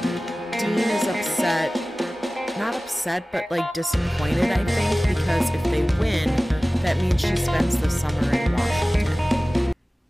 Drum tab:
CC |----------------|----------------|x---------------|----------------|
RD |xxx-x---x-x-x-x-|x-x-x-x---------|xxx-x---x-x-x-x-|x-x-x-x-xxx-x-x-|
HH |------o---------|----------------|------o---------|----------------|
SD |o-----o-o--o--o-|o-o-o-o---------|---oo-o-----o-o-|---oo-oo------oo|
BD |----------------|----------------|o----o---o------|oo---o----o-----|

CC |----------------|
RD |xxx-x---x-x-x-x-|
HH |------o---------|
SD |---oo-o-----o-o-|
BD |o----o---o------|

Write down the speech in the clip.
Dean is upset. Not upset, but like disappointed, I think, because if they win, that means she spends the summer in Washington.